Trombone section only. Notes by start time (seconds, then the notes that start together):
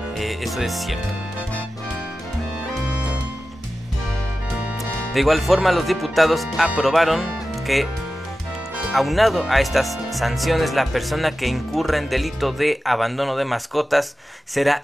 Already playing: G#3 D4 F4
0.45 A3 C4 F4
0.89 C3 D#3 A3
1.32 C3 D#3 A3
1.46 C3 D#3 A3
1.75 C4 D#4 G4
2.20 A3 C4 F4
2.35 C3 D#3 A3
2.63 D#3 G3 C4
3.94 A#3 D4 G4
4.36 D3 F3 A#3
4.79 D3 F3 A#3
5.22 D3 F3 A3
5.65 A#3 D4 G4
6.09 D3 F3 A#3
6.53 D3 F3 A#3
6.96 D3 F3 A3
7.39 G3 A#3 E4
7.82 A#3 E4 G4
8.42 G3 A#3 E4
8.69 A#3 E4 G4
9.28 A3 C4 D#4
9.57 A3 C4 F4
9.99 A3 C4 F4
10.14 G3 A#3 E4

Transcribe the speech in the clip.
Eh, eso es cierto. De igual forma, los diputados aprobaron que, aunado a estas sanciones, la persona que incurra en delito de abandono de mascotas será